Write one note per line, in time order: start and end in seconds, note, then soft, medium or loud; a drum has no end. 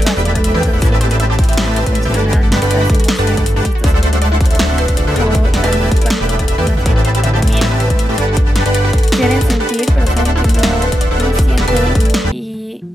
0.02 closed hi-hat medium
0.07 0.13 D4 medium
0.07 snare loud
0.07 closed hi-hat medium
0.17 0.52 E1 medium
0.17 0.52 D4 loud
0.17 0.52 G4 medium
0.17 0.23 B4 medium
0.17 0.52 B4 medium
0.17 0.52 E5 medium
0.17 0.52 B5 loud
0.25 0.30 D5 medium
0.25 closed hi-hat medium
0.35 0.47 A4 loud
0.35 0.42 B4 medium
0.35 kick medium
0.35 closed hi-hat medium
0.44 0.48 E5 loud
0.44 closed hi-hat medium
0.54 0.71 E2 loud
0.54 0.71 D4 loud
0.54 0.58 E4 loud
0.54 0.71 G4 medium
0.54 0.71 B4 medium
0.54 0.82 B4 medium
0.54 0.71 E5 medium
0.54 0.71 G5 loud
0.63 0.70 D4 medium
0.63 kick medium
0.63 closed hi-hat medium
0.73 0.80 E1 loud
0.73 0.80 D4 medium
0.73 0.81 E4 medium
0.73 0.80 G4 medium
0.73 0.80 B4 medium
0.73 0.80 E5 medium
0.73 0.80 F#5 medium
0.82 1.56 A1 medium
0.82 1.55 C4 medium
0.82 0.89 E4 medium
0.82 1.55 G4 medium
0.82 1.55 B4 medium
0.82 1.55 E5 medium
0.82 1.55 A5 medium
0.82 kick loud
0.82 closed hi-hat medium
0.92 0.98 B4 medium
1.01 1.05 C5 medium
1.01 closed hi-hat medium
1.11 1.17 B4 medium
1.11 closed hi-hat medium
1.20 1.24 E5 loud
1.20 closed hi-hat medium
1.30 1.33 G4 loud
1.39 1.46 E4 medium
1.39 kick loud
1.39 closed hi-hat soft
1.44 closed hi-hat medium
1.49 1.57 G4 medium
1.49 1.60 E5 medium
1.49 closed hi-hat medium
1.53 closed hi-hat medium
1.57 1.84 A1 medium
1.57 1.84 C4 medium
1.57 1.64 E4 medium
1.57 1.84 G4 medium
1.57 1.84 B4 medium
1.57 1.84 E5 medium
1.57 1.84 A5 loud
1.57 snare loud
1.57 closed hi-hat medium
1.68 1.74 B4 medium
1.76 1.83 B4 medium
1.76 1.81 C5 medium
1.76 closed hi-hat medium
1.86 2.07 A2 loud
1.86 2.03 C4 medium
1.86 2.03 G4 medium
1.86 2.03 B4 medium
1.86 1.92 B4 medium
1.86 2.03 E5 medium
1.86 2.03 A5 loud
1.86 kick medium
1.86 closed hi-hat medium
1.95 1.99 E5 loud
1.95 closed hi-hat medium
2.05 2.16 A1 loud
2.05 2.13 C4 medium
2.05 2.09 G4 loud
2.05 2.13 G4 medium
2.05 2.13 B4 medium
2.05 2.13 E5 medium
2.05 2.13 A5 medium
2.14 2.60 G1 loud
2.14 2.21 D4 medium
2.14 2.60 D4 medium
2.14 2.60 G4 medium
2.14 2.27 A4 medium
2.14 2.60 B4 medium
2.14 2.60 F#5 medium
2.14 2.60 A5 loud
2.14 closed hi-hat medium
2.24 2.33 F#4 medium
2.33 2.40 D4 medium
2.33 kick loud
2.33 closed hi-hat medium
2.43 2.49 A4 medium
2.52 2.56 B4 medium
2.52 snare medium
2.52 closed hi-hat medium
2.62 2.88 G1 medium
2.62 2.87 D4 medium
2.62 2.87 G4 medium
2.62 2.68 A4 medium
2.62 2.88 B4 medium
2.62 2.74 B4 loud
2.62 2.87 F#5 medium
2.62 2.87 B5 loud
2.62 closed hi-hat medium
2.71 2.75 D5 loud
2.71 closed hi-hat medium
2.81 2.84 F#4 loud
2.90 2.96 G1 loud
2.90 2.96 D4 medium
2.90 2.98 D4 medium
2.90 2.98 G4 medium
2.90 2.96 A4 medium
2.90 2.98 B4 medium
2.90 2.98 F#5 medium
2.90 2.98 B5 medium
2.90 kick loud
2.90 closed hi-hat soft
2.95 closed hi-hat medium
3.00 3.08 F#4 medium
3.00 3.05 A4 medium
3.00 closed hi-hat soft
3.04 closed hi-hat medium
3.08 3.15 D4 medium
3.08 snare loud
3.08 closed hi-hat medium
3.18 3.35 G1 medium
3.18 3.35 D4 loud
3.18 3.35 G4 medium
3.18 3.25 A4 medium
3.18 3.30 A4 medium
3.18 3.35 B4 medium
3.18 3.35 F#5 medium
3.18 3.35 A5 loud
3.27 3.31 B4 medium
3.27 closed hi-hat medium
3.37 3.54 G1 loud
3.37 3.45 D4 loud
3.37 3.45 G4 medium
3.37 3.43 A4 medium
3.37 3.45 B4 medium
3.37 3.46 D5 loud
3.37 3.45 F#5 medium
3.37 3.45 A5 loud
3.37 kick medium
3.37 closed hi-hat medium
3.46 3.53 A4 medium
3.46 closed hi-hat medium
3.56 3.62 G1 loud
3.56 3.62 D4 medium
3.56 3.64 D4 medium
3.56 3.64 G4 medium
3.56 3.64 B4 medium
3.56 3.64 F#5 medium
3.56 3.64 A5 loud
3.65 3.72 G4 loud
3.65 kick medium
3.65 closed hi-hat medium
3.75 3.81 F#4 medium
3.84 4.58 D1 loud
3.84 4.57 D4 medium
3.84 3.91 D4 medium
3.84 4.57 A4 medium
3.84 4.57 C5 medium
3.84 4.57 E5 medium
3.84 4.57 F#5 medium
3.84 kick loud
3.84 closed hi-hat medium
3.94 4.00 A4 medium
4.03 4.07 C5 medium
4.03 closed hi-hat medium
4.13 4.21 D4 medium
4.13 closed hi-hat medium
4.22 4.26 D5 loud
4.22 closed hi-hat medium
4.32 4.35 E4 loud
4.41 4.47 D4 medium
4.41 kick loud
4.41 closed hi-hat soft
4.46 closed hi-hat medium
4.51 4.59 E4 medium
4.51 4.62 E5 loud
4.51 closed hi-hat soft
4.55 closed hi-hat medium
4.59 4.86 D1 loud
4.59 4.66 D4 medium
4.59 4.86 D4 medium
4.59 4.86 A4 medium
4.59 4.86 C5 medium
4.59 4.86 E5 medium
4.59 4.86 F#5 loud
4.59 snare loud
4.59 closed hi-hat medium
4.69 4.76 A4 medium
4.78 4.85 B4 medium
4.78 4.82 C5 medium
4.78 closed hi-hat medium
4.88 5.05 D1 medium
4.88 4.97 D4 medium
4.88 5.05 D4 medium
4.88 5.05 A4 medium
4.88 4.94 B4 medium
4.88 5.05 C5 medium
4.88 5.05 E5 medium
4.88 5.05 F#5 medium
4.88 kick medium
4.88 closed hi-hat medium
4.97 5.01 D5 loud
4.97 closed hi-hat medium
5.07 5.14 D2 loud
5.07 5.15 D4 medium
5.07 5.11 E4 loud
5.07 5.15 A4 medium
5.07 5.15 C5 medium
5.07 5.15 E5 medium
5.07 5.15 F#5 medium
5.16 5.62 E1 medium
5.16 5.61 D4 medium
5.16 5.23 D4 medium
5.16 5.61 G4 medium
5.16 5.28 A4 medium
5.16 5.61 B4 medium
5.16 5.61 E5 medium
5.16 5.61 F#5 loud
5.16 closed hi-hat medium
5.26 5.34 E4 medium
5.35 5.42 D4 medium
5.35 kick loud
5.35 closed hi-hat medium
5.45 5.51 B4 medium
5.54 5.58 D5 medium
5.54 snare medium
5.54 closed hi-hat medium
5.64 5.90 E1 medium
5.64 5.89 D4 medium
5.64 5.72 D4 medium
5.64 5.89 G4 medium
5.64 5.89 B4 medium
5.64 5.75 B4 loud
5.64 5.89 E5 medium
5.64 5.89 A5 loud
5.64 closed hi-hat medium
5.73 5.77 E5 loud
5.73 closed hi-hat medium
5.83 5.86 E4 loud
5.91 5.98 E1 loud
5.91 6.00 D4 medium
5.91 5.98 D4 medium
5.91 6.00 G4 medium
5.91 6.00 A4 medium
5.91 6.00 B4 medium
5.91 6.00 E5 medium
5.91 6.00 A5 medium
5.91 kick loud
5.91 closed hi-hat soft
5.96 closed hi-hat medium
6.01 6.10 E4 medium
6.01 6.13 D5 medium
6.01 closed hi-hat soft
6.06 closed hi-hat medium
6.10 6.17 D4 medium
6.10 snare loud
6.10 closed hi-hat medium
6.20 6.56 E1 medium
6.20 6.56 D4 medium
6.20 6.56 G4 medium
6.20 6.56 B4 medium
6.20 6.26 B4 medium
6.20 6.56 E5 medium
6.20 6.56 B5 loud
6.29 6.33 D5 medium
6.29 closed hi-hat medium
6.39 6.48 D4 medium
6.39 6.51 A4 loud
6.39 kick medium
6.39 closed hi-hat medium
6.48 6.52 E5 loud
6.48 closed hi-hat medium
6.58 6.78 E2 loud
6.58 6.75 D4 loud
6.58 6.62 E4 loud
6.58 6.75 G4 medium
6.58 6.75 B4 medium
6.58 6.86 B4 medium
6.58 6.75 E5 medium
6.58 6.75 G5 loud
6.67 6.74 D4 medium
6.67 kick medium
6.67 closed hi-hat medium
6.77 6.84 E1 medium
6.77 6.84 D4 medium
6.77 6.85 E4 medium
6.77 6.84 G4 medium
6.77 6.84 B4 medium
6.77 6.84 E5 medium
6.77 6.84 F#5 loud
6.86 7.60 A1 loud
6.86 7.59 C4 medium
6.86 6.93 E4 medium
6.86 7.59 G4 medium
6.86 7.59 B4 medium
6.86 7.59 E5 medium
6.86 7.59 A5 medium
6.86 kick loud
6.86 closed hi-hat medium
6.96 7.02 B4 medium
7.05 7.09 C5 medium
7.05 closed hi-hat medium
7.15 7.23 E4 medium
7.15 closed hi-hat medium
7.23 7.28 E5 loud
7.23 closed hi-hat medium
7.34 7.37 G4 loud
7.42 7.49 E4 medium
7.42 kick loud
7.42 closed hi-hat medium
7.47 closed hi-hat medium
7.52 7.61 G4 medium
7.52 7.64 E5 loud
7.52 closed hi-hat medium
7.57 closed hi-hat medium
7.61 7.92 A1 loud
7.61 7.88 C4 medium
7.61 7.68 E4 medium
7.61 7.88 G4 medium
7.61 7.88 B4 medium
7.61 7.88 E5 medium
7.61 7.88 A5 loud
7.61 snare loud
7.61 closed hi-hat medium
7.71 7.77 B4 medium
7.80 7.87 B4 medium
7.80 7.84 C5 medium
7.80 closed hi-hat medium
7.90 8.07 A2 loud
7.90 8.07 C4 medium
7.90 7.99 E4 medium
7.90 8.07 G4 medium
7.90 7.96 B4 medium
7.90 8.07 B4 medium
7.90 8.07 E5 medium
7.90 8.07 A5 loud
7.90 kick medium
7.90 closed hi-hat medium
7.99 8.03 E5 loud
7.99 closed hi-hat medium
8.09 8.16 A2 loud
8.09 8.16 C4 medium
8.09 8.13 G4 loud
8.09 8.16 G4 medium
8.09 8.16 B4 medium
8.09 8.16 E5 medium
8.09 8.16 A5 medium
8.18 8.64 G1 medium
8.18 8.25 D4 medium
8.18 8.63 D4 loud
8.18 8.63 G4 medium
8.18 8.30 A4 medium
8.18 8.63 B4 medium
8.18 8.63 F#5 medium
8.18 8.63 A5 loud
8.18 closed hi-hat medium
8.28 8.36 F#4 medium
8.37 8.44 D4 medium
8.37 kick loud
8.37 closed hi-hat medium
8.47 8.53 A4 medium
8.56 8.60 B4 medium
8.56 snare medium
8.56 closed hi-hat medium
8.66 8.92 G1 loud
8.66 8.74 D4 medium
8.66 8.91 D4 medium
8.66 8.91 G4 medium
8.66 8.91 B4 medium
8.66 8.77 B4 loud
8.66 8.91 F#5 medium
8.66 8.91 B5 loud
8.66 closed hi-hat medium
8.74 8.79 D5 loud
8.74 closed hi-hat medium
8.85 8.88 F#4 loud
8.93 9.00 G1 loud
8.93 9.00 D4 medium
8.93 9.02 D4 medium
8.93 9.02 G4 medium
8.93 9.00 A4 loud
8.93 9.02 B4 medium
8.93 9.02 F#5 medium
8.93 9.02 B5 medium
8.93 kick loud
8.93 closed hi-hat medium
8.98 closed hi-hat medium
9.03 9.12 F#4 medium
9.03 9.09 A4 medium
9.03 closed hi-hat medium
9.08 closed hi-hat medium
9.12 9.19 D4 medium
9.12 snare loud
9.12 closed hi-hat medium
9.22 9.39 G1 medium
9.22 9.39 D4 medium
9.22 9.39 G4 medium
9.22 9.28 A4 medium
9.22 9.34 A4 medium
9.22 9.39 B4 medium
9.22 9.39 F#5 medium
9.22 9.39 A5 loud
9.31 9.41 F#5 medium
9.31 closed hi-hat medium
9.41 9.50 G1 loud
9.41 9.49 D4 loud
9.41 9.49 G4 medium
9.41 9.47 A4 medium
9.41 9.45 B4 medium
9.41 9.49 B4 medium
9.41 9.49 F#5 medium
9.41 9.49 A5 loud
9.41 kick medium
9.41 closed hi-hat medium
9.50 9.54 A4 medium
9.50 9.56 A4 medium
9.50 snare medium
9.50 closed hi-hat medium
9.60 9.67 D4 medium
9.60 9.67 G4 medium
9.60 9.68 A4 medium
9.60 9.67 B4 medium
9.60 9.67 F#5 medium
9.60 9.67 A5 loud
9.69 9.78 B4 loud
9.69 closed hi-hat medium
9.74 closed hi-hat medium
9.79 9.85 D4 medium
9.79 closed hi-hat medium
9.83 closed hi-hat medium
9.88 10.61 D1 loud
9.88 10.61 D4 medium
9.88 9.95 D4 medium
9.88 10.61 A4 medium
9.88 10.61 C5 medium
9.88 10.61 E5 medium
9.88 10.61 F#5 medium
9.88 kick loud
9.88 closed hi-hat medium
9.98 10.04 A4 medium
10.07 10.11 C5 medium
10.07 closed hi-hat medium
10.17 10.25 D4 medium
10.17 closed hi-hat medium
10.25 10.30 D5 loud
10.25 closed hi-hat medium
10.36 10.39 E4 loud
10.44 10.48 A4 medium
10.44 kick loud
10.44 closed hi-hat medium
10.49 closed hi-hat medium
10.54 10.63 E4 medium
10.54 10.66 E5 medium
10.54 closed hi-hat medium
10.59 closed hi-hat medium
10.63 10.90 D1 medium
10.63 10.90 D4 medium
10.63 10.70 D4 medium
10.63 10.90 A4 medium
10.63 10.90 C5 medium
10.63 10.90 E5 medium
10.63 10.90 F#5 loud
10.63 snare loud
10.63 closed hi-hat medium
10.73 10.79 A4 medium
10.82 10.89 B4 medium
10.82 10.86 C5 medium
10.82 closed hi-hat medium
10.92 11.09 D1 loud
10.92 11.00 D4 medium
10.92 11.09 D4 medium
10.92 11.09 A4 medium
10.92 10.98 B4 medium
10.92 11.09 C5 medium
10.92 11.09 E5 medium
10.92 11.09 F#5 loud
10.92 kick medium
10.92 closed hi-hat medium
11.01 11.05 D5 loud
11.01 closed hi-hat medium
11.11 11.18 D1 loud
11.11 11.18 D4 medium
11.11 11.15 E4 loud
11.11 11.18 A4 medium
11.11 11.18 C5 medium
11.11 11.18 E5 medium
11.11 11.18 F#5 medium
11.20 11.66 E1 loud
11.20 11.65 D4 medium
11.20 11.65 G4 medium
11.20 11.24 A4 medium
11.20 11.32 A4 medium
11.20 11.65 B4 medium
11.20 11.65 E5 medium
11.20 11.65 F#5 loud
11.20 closed hi-hat medium
11.30 11.38 E4 medium
11.39 11.46 D4 medium
11.39 kick loud
11.39 closed hi-hat medium
11.49 11.55 B4 medium
11.58 11.62 D5 medium
11.58 snare medium
11.58 closed hi-hat medium
11.68 11.94 E1 medium
11.68 11.93 D4 medium
11.68 11.76 D4 medium
11.68 11.93 G4 medium
11.68 11.93 B4 medium
11.68 11.79 B4 loud
11.68 11.93 E5 medium
11.68 11.93 A5 loud
11.68 closed hi-hat medium
11.76 11.80 E5 loud
11.76 closed hi-hat medium
11.86 11.90 E4 loud
11.95 12.02 E1 loud
11.95 12.04 D4 medium
11.95 12.04 G4 medium
11.95 12.03 A4 loud
11.95 12.04 B4 medium
11.95 11.99 B4 medium
11.95 12.04 E5 medium
11.95 12.04 A5 medium
11.95 kick loud
11.95 closed hi-hat soft
12.00 closed hi-hat medium
12.05 12.14 E4 medium
12.05 12.17 D5 medium
12.05 closed hi-hat medium
12.10 closed hi-hat medium
12.14 12.21 D4 medium
12.14 snare loud
12.14 closed hi-hat medium
12.24 12.32 E1 loud
12.24 12.32 D4 medium
12.24 12.32 G4 medium
12.24 12.30 B4 medium
12.24 12.32 B4 medium
12.24 12.32 E5 medium
12.24 12.32 B5 loud